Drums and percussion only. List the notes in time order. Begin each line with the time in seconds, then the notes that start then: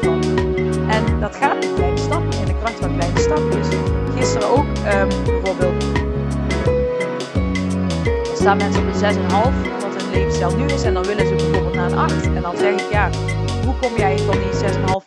0.03 claves, shaker
0.23 open hi-hat, shaker
0.38 kick, cross-stick, shaker
0.58 claves
0.73 shaker
0.93 open hi-hat, shaker
1.07 kick, claves, shaker
1.42 shaker
1.62 open hi-hat, high bongo, claves, shaker
1.77 kick, shaker
1.97 open hi-hat, high bongo
2.12 claves, shaker
2.32 open hi-hat, shaker
2.47 kick, shaker
2.67 open hi-hat, claves
2.82 shaker
3.02 open hi-hat, shaker
3.17 kick, cross-stick, claves, shaker
3.37 open hi-hat
3.52 high bongo, shaker
3.72 open hi-hat, high bongo, claves, shaker
3.87 kick, shaker
4.07 high bongo
4.21 claves, shaker
4.41 open hi-hat, shaker
4.56 kick, shaker
4.76 open hi-hat
4.91 claves, shaker
5.11 open hi-hat, shaker
5.26 kick, shaker
5.46 open hi-hat, claves
5.61 shaker
5.81 open hi-hat, shaker
5.96 kick, cross-stick, claves, shaker
6.31 shaker
6.51 open hi-hat, claves, shaker
6.66 kick, shaker
7.00 claves, shaker
7.20 open hi-hat, high bongo, shaker
7.35 kick, shaker
7.55 open hi-hat, claves
7.70 shaker
7.90 open hi-hat, shaker
8.05 kick, claves, shaker
8.25 open hi-hat
8.40 shaker
8.60 open hi-hat, claves, shaker
8.75 kick, cross-stick, shaker
9.10 high bongo, claves, shaker
9.30 open hi-hat, high bongo, shaker
9.45 kick, shaker
9.65 high bongo, claves
9.80 shaker
10.00 open hi-hat, shaker
10.15 kick, claves, shaker
10.35 open hi-hat
10.50 shaker
10.69 open hi-hat, claves, shaker
10.84 kick, shaker
11.04 open hi-hat
11.19 claves, shaker
11.39 open hi-hat, shaker
11.54 kick, cross-stick, shaker
11.74 claves
11.89 shaker
12.09 open hi-hat, shaker
12.24 kick, claves, shaker
12.59 shaker
12.78 open hi-hat, high bongo, claves, shaker
12.94 kick, shaker
13.13 open hi-hat, high bongo
13.28 claves, shaker
13.48 open hi-hat, shaker
13.63 kick, shaker
13.83 open hi-hat, claves
13.98 shaker
14.18 open hi-hat, shaker
14.33 kick, cross-stick, claves, shaker
14.68 high bongo, shaker
14.88 open hi-hat, high bongo, claves, shaker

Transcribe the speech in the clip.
van. En dat gaat met kleine stapjes en de kracht van kleine stapjes. Gisteren ook um, bijvoorbeeld Dan staan mensen op een 6,5, wat hun levensstijl nu is. En dan willen ze bijvoorbeeld naar een 8. En dan zeg ik, ja, hoe kom jij van die 6,5